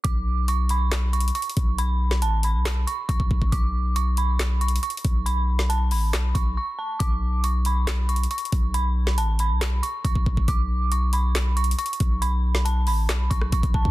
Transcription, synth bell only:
X:1
M:4/4
L:1/8
Q:1/4=138
K:Bm
V:1 name="Synth bell"
d'2 c' b2 c' c' z | b2 a b2 c' c' z | d'2 c' b2 c' c' z | b2 a b2 c' c' a |
d'2 c' b2 c' c' z | b2 a b2 c' c' z | d'2 c' b2 c' c' z | b2 a b2 c' c' a |]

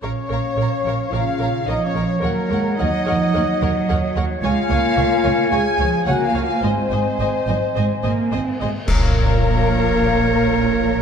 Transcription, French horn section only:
X:1
M:4/4
L:1/8
Q:1/4=109
K:Bbm
V:1 name="French horn section"
D4 F2 (3E D D | B,2 E4- E z | F4 A2 (3G F F | C6 z2 |
B,8 |]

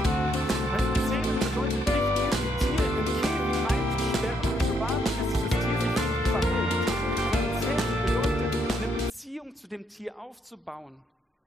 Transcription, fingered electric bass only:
X:1
M:4/4
L:1/8
Q:"Swing" 1/4=132
K:Gdor
V:1 name="Fingered electric bass" clef=bass
D,,2 C,, B,,, A,,,2 C,,2 | G,,,2 =B,,, C,, D,,2 D,,2 | C,,2 B,,, A,,, G,,,2 _A,,, =A,,, | B,,,2 D,, C,, F,,2 F,,, _G,,, |
G,,,2 B,,,2 D,,2 B,,, =B,,, |]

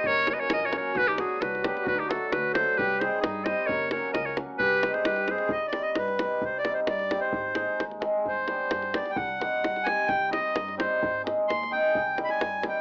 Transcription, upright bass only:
X:1
M:2/4
L:1/8
Q:1/4=131
K:none
V:1 name="Upright bass" clef=bass
^F,,,2 ^A,,,2 | B,,,2 C,,2 | D,,2 D,,2 | C,,2 G,,2 |
^F,,,2 ^C,,2 | C,,2 G,,2 | C,,2 G,,2 | C,,2 G,,2 |
_A,,,2 _E,,2 | G,,,2 G,,2 | C,,2 G,,2 | C,,2 G,,2 |
_A,,,2 _E,,2 | C,,2 G,,2 |]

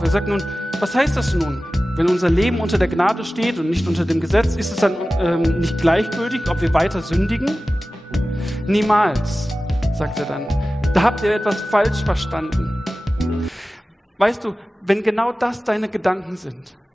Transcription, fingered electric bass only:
X:1
M:4/4
L:1/8
Q:"Swing 16ths" 1/4=89
K:C#phr
V:1 name="Fingered electric bass" clef=bass
C,,2 z C,,2 B,,, z E,,- | E,, z2 F,,2 E,, z2 | B,,,2 z A,,,2 A,,, z2 | B,,,2 z A,,,2 A,,, z C,,- |
C,,2 z C,,2 B,,, z E,, |]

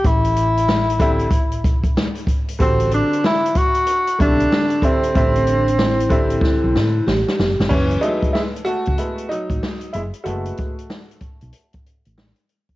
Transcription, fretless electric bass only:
X:1
M:4/4
L:1/16
Q:"Swing 16ths" 1/4=94
K:Alyd
V:1 name="Fretless electric bass" clef=bass
A,,,8- A,,,2 B,,,3 z3 | A,,,3 z6 z B,,,2 z4 | A,,,8 z B,,, A,,2 A,,, z F,,, =G,,, | F,,,2 z4 z C,, z3 A,,, z2 F,,, z |
F,,,2 z4 z B,,, z3 A,,,2 z3 |]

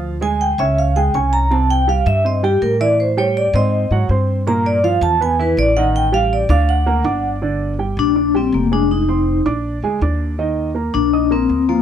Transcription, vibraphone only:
X:1
M:4/4
L:1/16
Q:1/4=162
K:Gm
V:1 name="Vibraphone"
z2 _a2 g2 =e2 f2 g2 ^g2 b2 | a2 g2 f2 =e2 _e2 G2 B2 d2 | c2 ^c2 d2 e4 z6 | b2 d2 f2 a2 _a2 =B2 d2 ^f2 |
g2 f2 d2 f2 ^f6- f z | z6 D4 C2 B,2 D2 | E6 z8 z2 | z6 D4 C4 B,2 |]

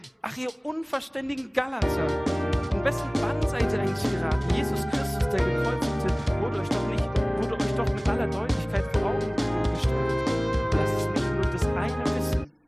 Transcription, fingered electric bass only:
X:1
M:4/4
L:1/8
Q:"Swing" 1/4=135
K:Eb
V:1 name="Fingered electric bass" clef=bass
z8 | E,,2 F,,2 B,,,2 A,,,2 | G,,,2 =B,,, C,, D,,2 _D,,2 | C,,2 D,,2 G,,,2 _C,,2 |
B,,,2 C,,2 E,,2 =A,,,2 | A,,,2 B,,,2 C,,2 =A,,,2 | A,,,2 C,,2 E,,2 E,,2 |]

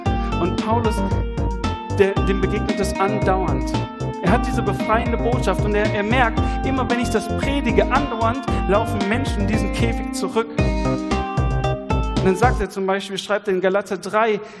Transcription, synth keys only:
X:1
M:4/4
L:1/8
Q:1/4=114
K:Cdor
V:1 name="Synth keys"
[G,B,F]8 | [B,CE]8 | [B,CE]8 | [A,CF]4- [A,CF] [A,CF]3 |
[G,B,F]4 [B,CD]4 | [G,CEG]8 |]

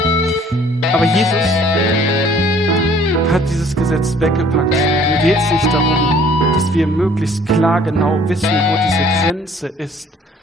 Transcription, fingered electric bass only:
X:1
M:4/4
L:1/8
Q:"Swing" 1/4=129
K:Bmix
V:1 name="Fingered electric bass" clef=bass
E,, z B,,2 A,,2 F,,2 | G,,2 F,,2 E,,2 C,,2 | B,,,2 E,,,2 F,,,2 A,,,2 | B,,,2 D,,2 F,,2 G,,2 |
A,,2 =G,,2 ^G,,2 F,,2 |]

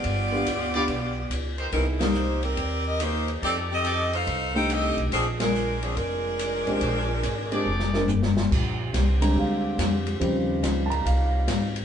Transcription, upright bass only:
X:1
M:4/4
L:1/8
Q:"Swing" 1/4=142
K:Bbmix
V:1 name="Upright bass" clef=bass
G,,,2 D,,2 =B,,,2 _D,,2 | C,,4 E,,4 | F,,4 C,,3 _C,, | B,,,4 F,,,3 =A,,, |
B,,,2 A,,,2 F,,,4 | B,,,2 C,,2 D,,2 F,,2 | E,,2 _D,,2 C,,2 A,,,2 |]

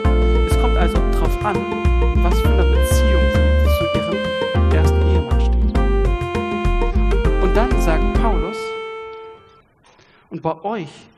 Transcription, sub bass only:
X:1
M:4/4
L:1/16
Q:"Swing 16ths" 1/4=100
K:Bb
V:1 name="Sub bass" clef=bass
B,,,3 A,,,3 F,,,3 z3 B,,,2 A,,,2 | C,,3 C,,3 D,,3 z4 z E,,2- | E,,3 B,,,3 G,,,3 z3 E,,,2 G,,,2 | F,,,3 F,,,3 F,,,2 z8 |]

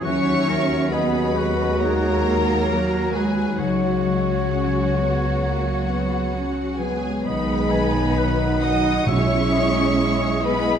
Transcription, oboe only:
X:1
M:4/4
L:1/8
Q:1/4=67
K:B
V:1 name="Oboe"
F A G F2 z A B | c6- c z | d g f2 e d3 |]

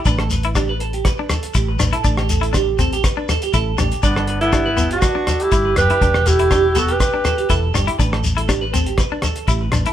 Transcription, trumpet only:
X:1
M:4/4
L:1/16
Q:"Swing 16ths" 1/4=121
K:Ador
V:1 name="Trumpet"
z16 | z16 | B,3 B,4 D4 E3 G2- | G2 E4 F G6 z3 |
z16 |]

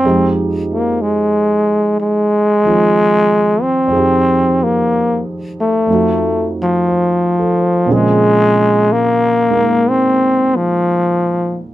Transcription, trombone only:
X:1
M:4/4
L:1/8
Q:"Swing" 1/4=61
K:Fm
V:1 name="Trombone"
C B, A,2 A,3 C- | C B, z =A,2 F,3 | [K:Bbm] A,2 B,2 C F,2 z |]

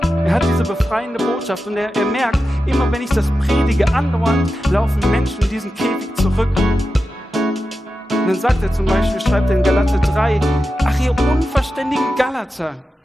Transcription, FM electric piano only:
X:1
M:4/4
L:1/16
Q:"Swing 16ths" 1/4=78
K:Bdor
V:1 name="FM electric piano"
z2 [B,DFG] z3 [B,DFG] [FG] z2 [B,DFG] z3 [B,DFG] z | z2 [B,CEG] z3 [B,CEG] [EG] z2 [B,CEG] z3 [B,CEG] [EG] | z2 [A,CEG] z3 [A,CEG] [EG] z2 [A,CEG] z3 [A,CEG] z | z2 [CDFA] z3 [CDFA] [FA] z2 [CDFA] z3 [CDFA] [FA] |]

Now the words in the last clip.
Er hat diese befreiende Botschaft und er, er merkt, immer wenn ich das predige, andauernd laufen Menschen in diesen Käfig zurück. Und dann sagt er zum Beispiel, schreibt er in Galater 3, ach ihr unverständigen Galater,